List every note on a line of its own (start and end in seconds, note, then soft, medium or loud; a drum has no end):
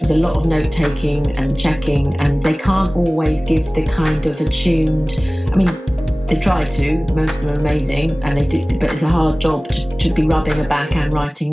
0.04 0.33 F1 loud
0.04 0.21 C4 medium
0.04 0.21 C5 loud
0.04 kick loud
0.04 closed hi-hat medium
0.04 crash loud
0.24 0.41 A#4 medium
0.24 0.41 A#5 medium
0.24 closed hi-hat medium
0.35 0.63 F1 loud
0.35 kick loud
0.44 0.61 G#4 medium
0.44 0.61 G#5 medium
0.44 closed hi-hat medium
0.64 1.22 F1 loud
0.64 0.81 A#4 medium
0.64 0.82 A#5 medium
0.64 kick loud
0.64 closed hi-hat medium
0.84 1.14 C4 medium
0.84 1.13 C5 medium
0.84 clap loud
0.84 closed hi-hat medium
1.04 closed hi-hat medium
1.11 1.23 A#4 medium
1.11 closed hi-hat medium
1.16 1.23 A#5 medium
1.16 closed hi-hat soft
1.24 1.93 F1 loud
1.24 1.42 C4 medium
1.24 1.42 C5 medium
1.24 kick loud
1.24 closed hi-hat medium
1.35 closed hi-hat medium
1.45 1.62 C#4 medium
1.45 1.62 C#5 medium
1.45 closed hi-hat soft
1.50 closed hi-hat soft
1.55 closed hi-hat medium
1.60 closed hi-hat medium
1.65 1.82 C4 medium
1.65 1.82 C5 loud
1.65 closed hi-hat medium
1.85 2.02 A#4 medium
1.85 2.02 A#5 medium
1.85 closed hi-hat soft
1.92 closed hi-hat soft
1.96 2.24 F2 loud
1.96 kick loud
1.96 closed hi-hat medium
2.05 2.22 G#4 medium
2.05 2.22 G#5 medium
2.05 closed hi-hat medium
2.12 closed hi-hat medium
2.18 closed hi-hat medium
2.25 2.45 F1 loud
2.25 2.42 A#4 medium
2.25 2.43 A#5 medium
2.25 kick loud
2.25 closed hi-hat medium
2.45 2.75 C4 medium
2.45 2.74 C5 medium
2.45 clap loud
2.45 closed hi-hat medium
2.65 2.85 F1 loud
2.65 kick loud
2.65 closed hi-hat medium
2.72 3.04 D#5 medium
2.72 closed hi-hat medium
2.77 3.04 D#4 medium
2.77 closed hi-hat medium
2.86 3.05 F1 loud
2.86 closed hi-hat medium
3.06 3.23 F4 medium
3.06 3.23 F5 medium
3.06 open hi-hat medium
3.26 3.55 F1 loud
3.26 3.43 C4 medium
3.26 3.43 C5 loud
3.26 kick loud
3.26 closed hi-hat medium
3.46 3.63 A#4 medium
3.46 3.63 A#5 medium
3.46 closed hi-hat medium
3.57 3.85 F1 loud
3.57 kick loud
3.66 3.83 G#4 medium
3.66 3.84 G#5 medium
3.66 closed hi-hat medium
3.86 4.25 D#1 loud
3.86 4.03 A#4 medium
3.86 4.04 A#5 medium
3.86 kick loud
3.86 closed hi-hat medium
4.06 4.36 C4 medium
4.06 4.35 C5 medium
4.06 clap loud
4.06 closed hi-hat medium
4.27 closed hi-hat medium
4.33 4.45 A#4 medium
4.33 closed hi-hat medium
4.38 4.46 A#5 medium
4.38 closed hi-hat soft
4.47 5.15 F1 loud
4.47 4.64 C4 medium
4.47 4.64 C5 loud
4.47 kick loud
4.47 closed hi-hat medium
4.57 closed hi-hat medium
4.67 4.84 C#4 medium
4.67 4.84 C#5 medium
4.67 closed hi-hat soft
4.72 closed hi-hat soft
4.77 closed hi-hat medium
4.82 closed hi-hat medium
4.87 5.04 C4 medium
4.87 5.04 C5 loud
4.87 closed hi-hat medium
5.07 5.24 A#4 medium
5.07 5.24 A#5 medium
5.07 closed hi-hat medium
5.14 5.46 F2 loud
5.14 closed hi-hat medium
5.18 kick loud
5.18 closed hi-hat medium
5.27 5.44 G#4 medium
5.27 5.45 G#5 medium
5.27 closed hi-hat medium
5.47 5.67 F1 loud
5.47 5.64 A#4 medium
5.47 5.65 A#5 medium
5.47 kick loud
5.47 closed hi-hat soft
5.54 closed hi-hat medium
5.61 closed hi-hat medium
5.67 5.97 C4 medium
5.67 5.96 C5 medium
5.67 clap loud
5.67 closed hi-hat medium
5.88 6.07 F1 loud
5.88 kick loud
5.88 closed hi-hat medium
5.98 6.26 D#4 medium
5.98 6.26 D#5 medium
5.98 closed hi-hat medium
6.08 6.46 F1 loud
6.08 kick medium
6.08 closed hi-hat medium
6.28 6.45 F4 medium
6.28 6.45 F5 medium
6.28 open hi-hat medium
6.48 6.78 F1 loud
6.48 6.65 C4 medium
6.48 6.65 C5 loud
6.48 kick loud
6.48 closed hi-hat medium
6.68 6.85 A#4 medium
6.68 6.85 A#5 medium
6.68 closed hi-hat medium
6.79 7.07 F1 loud
6.79 kick loud
6.88 7.05 G#4 medium
6.88 7.06 G#5 medium
6.88 closed hi-hat medium
7.08 7.66 F1 loud
7.08 7.26 A#4 medium
7.08 7.26 A#5 medium
7.08 kick medium
7.08 closed hi-hat medium
7.28 7.58 C4 medium
7.28 7.58 C5 medium
7.28 clap loud
7.28 closed hi-hat medium
7.49 closed hi-hat medium
7.55 7.67 A#4 medium
7.55 closed hi-hat medium
7.60 7.68 A#5 medium
7.60 closed hi-hat soft
7.69 8.37 F1 loud
7.69 7.86 C4 medium
7.69 7.86 C5 medium
7.69 kick medium
7.69 closed hi-hat medium
7.79 closed hi-hat medium
7.89 8.06 C#4 medium
7.89 8.06 C#5 medium
7.89 closed hi-hat soft
7.94 closed hi-hat soft
8.00 closed hi-hat medium
8.04 closed hi-hat medium
8.09 8.26 C4 medium
8.09 8.26 C5 loud
8.09 closed hi-hat medium
8.29 8.46 A#4 medium
8.29 8.47 A#5 medium
8.29 closed hi-hat soft
8.36 closed hi-hat soft
8.40 8.68 F2 loud
8.40 kick loud
8.40 closed hi-hat medium
8.49 8.66 G#4 medium
8.49 8.67 G#5 medium
8.49 closed hi-hat medium
8.56 closed hi-hat medium
8.63 closed hi-hat medium
8.69 8.89 F1 loud
8.69 8.86 A#4 medium
8.69 8.87 A#5 medium
8.69 kick loud
8.69 closed hi-hat medium
8.89 9.19 C4 medium
8.89 9.19 C5 medium
8.89 clap loud
8.89 closed hi-hat medium
9.10 9.29 F1 loud
9.10 kick loud
9.10 closed hi-hat medium
9.16 9.48 D#5 medium
9.16 closed hi-hat medium
9.21 9.49 D#4 medium
9.21 closed hi-hat medium
9.30 9.49 F1 loud
9.30 closed hi-hat medium
9.50 9.68 F4 medium
9.50 9.67 F5 medium
9.50 open hi-hat medium
9.70 10.00 F1 loud
9.70 9.88 C4 medium
9.70 9.87 C5 loud
9.70 kick loud
9.70 closed hi-hat medium
9.90 10.07 A#4 medium
9.90 10.08 A#5 medium
9.90 closed hi-hat medium
10.01 10.29 F1 loud
10.01 kick loud
10.10 10.27 G#4 medium
10.10 10.28 G#5 medium
10.10 closed hi-hat medium
10.30 10.69 D#1 loud
10.30 10.47 A#4 medium
10.30 10.48 A#5 medium
10.30 kick loud
10.30 closed hi-hat medium
10.51 10.80 C4 medium
10.51 10.80 C5 medium
10.51 clap loud
10.51 closed hi-hat medium
10.71 closed hi-hat medium
10.78 10.89 A#4 medium
10.78 closed hi-hat medium
10.82 10.90 A#5 medium
10.82 closed hi-hat soft
10.91 11.25 F1 loud
10.91 11.08 C4 medium
10.91 11.08 C5 loud
10.91 kick medium
10.91 closed hi-hat medium
11.02 closed hi-hat medium
11.11 11.25 C#4 medium
11.11 11.25 C#5 medium
11.11 closed hi-hat soft
11.16 closed hi-hat soft
11.22 closed hi-hat medium